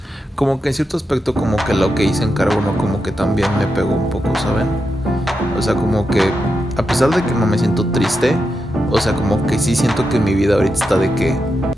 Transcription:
1.13 D2 D3 F4 C5 E5
1.36 C3 F3 A3 D4
1.59 clap
1.70 C3 F3 A3 D4
2.05 C3 F3 A3 D4
2.40 C3 F3 A3 D4
2.51 clap
2.74 C3 F3 A3 D4
2.97 C2 C3 E4 A4 E5
3.20 C3 E3 A3 E4
3.44 clap
3.55 C3 E3 A3 E4
3.89 C3 E3 A3 E4
4.24 C3 E3 A3 E4
4.36 clap
4.59 C3 E3 A3 E4
4.82 F4 G4 G5
5.05 C3 F3 G3 F4
5.28 clap
5.39 C3 F3 G3 F4
5.74 C3 F3 G3 F4
6.09 C3 F3 G3 F4
6.21 clap
6.43 C3 F3 G3 F4
6.67 A#2 F3 C4 A#4 F5
6.89 C3 F3 A#3 F4, clap
7.13 clap
7.24 C3 F3 A#3 F4
7.58 C3 F3 A#3 F4
7.93 C3 F3 A#3 F4
8.05 clap
8.28 C3 F3 A#3 F4
8.51 D2 D3 F4 C5 E5
8.74 C3 F3 A3 D4
8.98 clap
9.09 C3 F3 A3 D4
9.43 C3 F3 A3 D4
9.78 C3 F3 A3 D4
9.90 clap
10.13 C3 F3 A3 D4
10.36 C2 C3 E4 A4
10.59 C3 E3 A3 E4
10.82 clap
10.93 C3 E3 A3 E4
11.28 C3 E3 A3 E4
11.63 C3 E3 A3 E4

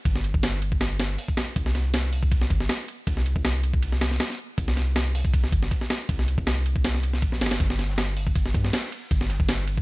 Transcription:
0.05 G1, kick, ride
0.16 snare
0.24 ride
0.34 G1, kick
0.43 snare, ride
0.62 ride
0.72 kick
0.81 snare, ride
1.00 snare, ride
1.18 open hi-hat
1.28 kick
1.37 snare, ride
1.56 C2, kick, ride
1.66 snare
1.75 snare, ride
1.94 snare, ride
2.13 open hi-hat
2.23 kick
2.32 kick, ride
2.41 snare
2.50 G1, kick, ride
2.60 snare
2.69 snare, ride
2.88 ride
3.07 C2, kick, ride
3.17 snare
3.26 ride
3.36 C2, kick
3.45 snare, ride
3.64 ride
3.74 kick
3.83 ride
3.92 snare
4.01 snare, ride
4.11 snare
4.20 snare, ride
4.30 snare
4.58 C2, kick, ride
4.68 snare
4.77 snare, ride
4.96 snare, ride
5.15 open hi-hat
5.25 kick
5.34 kick, ride
5.44 snare
5.52 G1, kick, ride
5.63 snare
5.71 kick, ride
5.81 snare
5.90 snare, ride
6.09 C2, kick, ride
6.19 snare
6.28 ride
6.38 C2, kick
6.47 snare, ride
6.66 ride
6.76 kick
6.85 snare, ride
6.94 snare
7.03 ride
7.13 snare
7.22 A#1, kick, ride
7.32 snare
7.41 G1, snare, ride
7.46 snare, ride
7.51 snare, ride
7.60 G1, kick, ride, tambourine
7.70 snare
7.79 snare, ride, tambourine
7.89 snare
7.98 snare, ride, tambourine
8.17 open hi-hat, tambourine
8.27 kick
8.35 kick, ride, tambourine
8.46 snare
8.54 G2, kick, ride, tambourine
8.64 snare
8.73 snare, open hi-hat, ride
8.83 snare
8.92 ride, tambourine
9.11 G1, kick, ride, tambourine
9.21 snare
9.30 snare, ride, tambourine
9.40 G1, kick
9.49 snare, ride, tambourine
9.59 snare
9.67 ride, tambourine
9.78 kick

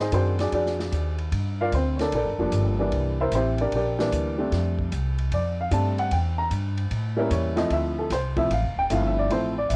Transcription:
Already playing: G#2
0.00 D#4 G#4 C5 D#5
0.12 F#2 D#3 F#3 C4 D4 F#4 G#4 C5, kick, hi-hat pedal, ride
0.39 D4 F#4 G#4 D5, snare, ride
0.52 F2 D4 F#4 G#4 D5, kick, ride
0.66 snare
0.80 snare
0.92 D#2, kick, hi-hat pedal, ride
1.18 ride
1.32 G2, kick, ride
1.61 F4 A#4 D5 F5
1.72 D2 C4 C5, kick, hi-hat pedal, ride
1.96 C#5, snare, ride
2.00 D4 A4 A#4 D5
2.12 A#1 D4 A4 A#4 D5, kick, ride
2.25 G1
2.38 F1 F3 G3 A#3 D4
2.52 G1, kick, hi-hat pedal, ride
2.79 E3 G3 A#3 D4
2.92 C2, kick, ride
3.21 E4 A#4 C5 E5
3.32 A1 C4 E4 G4 C5, kick, hi-hat pedal, ride
3.58 D4 G4 A#4 D5, ride
3.72 A#1 D4 G4 D5, kick, ride
3.76 A#4
3.99 E3 G3 A#3 D4, snare
4.12 D2, kick, hi-hat pedal, ride
4.38 G3 A3 C4 D4
4.52 F2, kick, snare, ride
4.79 kick
4.92 C2, kick, hi-hat pedal, ride
5.18 ride
5.32 F2 D5, kick, ride
5.61 F5
5.71 G2 G3 A3 C4 D4 A5, kick, hi-hat pedal, ride
5.98 F#5, ride
6.11 E2 G5, kick, ride
6.38 A#5
6.51 G2, kick, hi-hat pedal, ride
6.77 ride
6.91 A2, kick, ride
7.16 G3 A#3 C#4 E4 A#4
7.30 E2 C#5, kick, hi-hat pedal, ride
7.56 F3 A3 C4 E4 D#5, snare, ride
7.70 D2 E5, kick, ride
7.99 A4
8.10 C2 C5, kick, snare, hi-hat pedal, ride
8.36 F3 A3 C4 E4 E5, kick, ride
8.50 A1 F5, kick, ride
8.62 F1
8.76 D1 G5
8.90 G1 F3 A3 C4 E4 F5, kick, hi-hat pedal, ride
9.07 E5
9.19 D5
9.29 A1 F3 A3 C4 E4 C5, kick, ride
9.58 D5
9.69 A#1 E5, kick, hi-hat pedal, ride

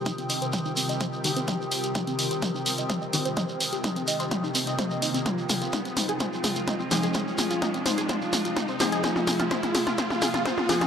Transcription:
Already playing: C3 D#3 G3 C4 D4 F4 G4 A#4 G5 D#6, riser
0.06 D#4, kick, closed hi-hat, mid tom, shekere
0.18 C4, closed hi-hat, shekere
0.30 D#5, open hi-hat, shekere
0.42 C5, closed hi-hat, shekere
0.53 G4, kick, closed hi-hat, mid tom, shekere
0.65 D#4, shekere
0.77 C4, open hi-hat, shekere
0.89 D#5, closed hi-hat, shekere
1.01 C5, kick, closed hi-hat, mid tom, shekere
1.13 D#5, shekere
1.24 D#3 C4 D#4 G4, open hi-hat, shekere
1.36 C4, closed hi-hat, shekere
1.48 G4 D#5, kick, closed hi-hat, mid tom, shekere
1.61 shekere
1.72 C5, open hi-hat, shekere
1.84 G4, closed hi-hat, shekere
1.95 D#4, kick, closed hi-hat, mid tom, shekere
2.07 C4, closed hi-hat, shekere
2.19 A#4 D#5, open hi-hat, shekere
2.31 C5, closed hi-hat, shekere
2.42 G4, kick, closed hi-hat, mid tom, shekere
2.55 D#4, shekere
2.66 C4, open hi-hat, shekere
2.78 D#5, closed hi-hat, shekere
2.90 C5, kick, closed hi-hat, mid tom, shekere
3.01 D#5, shekere
3.13 D#3 C4 D#4 G4 C5, open hi-hat, shekere
3.25 C4, closed hi-hat, shekere
3.37 D#5, kick, closed hi-hat, mid tom, shekere
3.49 shekere
3.60 C5, open hi-hat, shekere
3.73 G4, closed hi-hat, shekere
3.84 D#4, kick, closed hi-hat, mid tom, shekere
3.96 C4, closed hi-hat, shekere
4.08 D#5, open hi-hat, shekere
4.19 C5, closed hi-hat, shekere
4.31 G4, kick, closed hi-hat, mid tom, shekere
4.44 D#4, shekere
4.55 C4, open hi-hat, shekere
4.67 D#5, closed hi-hat, shekere
4.79 C5, kick, closed hi-hat, mid tom, shekere
4.91 D#5, shekere
5.02 D#4, open hi-hat, shekere
5.14 C4, closed hi-hat, shekere
5.26 F3 G#3 F4 C5, kick, closed hi-hat, mid tom, shekere
5.38 shekere
5.49 G#4, open hi-hat, mid tom, shekere
5.62 F4, closed hi-hat, shekere
5.73 D#4, kick, closed hi-hat, mid tom, shekere
5.85 C4, closed hi-hat, shekere
5.97 D#4 C5, open hi-hat, mid tom, shekere
6.08 G#4, closed hi-hat, shekere
6.20 F4 C5, kick, closed hi-hat, mid tom, shekere
6.33 shekere
6.44 G#4, open hi-hat, mid tom, shekere
6.56 F4, closed hi-hat, shekere
6.68 D#4, kick, closed hi-hat, mid tom, shekere
6.79 C4, shekere
6.91 F3 C4 D#4 G#4 C5, open hi-hat, mid tom, shekere
7.03 G#4, closed hi-hat, shekere
7.14 F4 C5, kick, closed hi-hat, mid tom, shekere
7.28 shekere
7.38 G#4, open hi-hat, mid tom, shekere
7.50 F4, closed hi-hat, shekere
7.62 D#4, kick, closed hi-hat, mid tom, shekere
7.74 C4, closed hi-hat, shekere
7.86 D#4 C5, open hi-hat, mid tom, shekere
7.98 G#4, closed hi-hat, shekere
8.09 F4 C5, kick, closed hi-hat, mid tom, shekere
8.22 shekere
8.33 G#4, open hi-hat, mid tom, shekere
8.45 F4, closed hi-hat, shekere
8.57 D#4, kick, closed hi-hat, mid tom, shekere
8.68 C4, shekere
8.80 F3 C4 D#4 G#4 C5, open hi-hat, mid tom, shekere
8.92 G#4, closed hi-hat, shekere
9.04 F4 C5, kick, closed hi-hat, mid tom, shekere
9.16 mid tom, shekere
9.27 G#4, open hi-hat, mid tom, shekere
9.39 F4, closed hi-hat, mid tom, shekere
9.51 F4 C5, kick, closed hi-hat, mid tom, shekere
9.63 closed hi-hat, mid tom, shekere
9.75 G#4, open hi-hat, mid tom, shekere
9.87 F4, closed hi-hat, mid tom, shekere
9.98 F4 C5, kick, closed hi-hat, mid tom, shekere
10.10 mid tom, shekere
10.22 G#4, open hi-hat, mid tom, shekere
10.34 F4, closed hi-hat, mid tom, shekere
10.45 F4 C5, kick, closed hi-hat, mid tom, shekere
10.58 mid tom, shekere
10.69 F3 C4 G#4, open hi-hat, mid tom, shekere
10.81 F4, closed hi-hat, mid tom, shekere

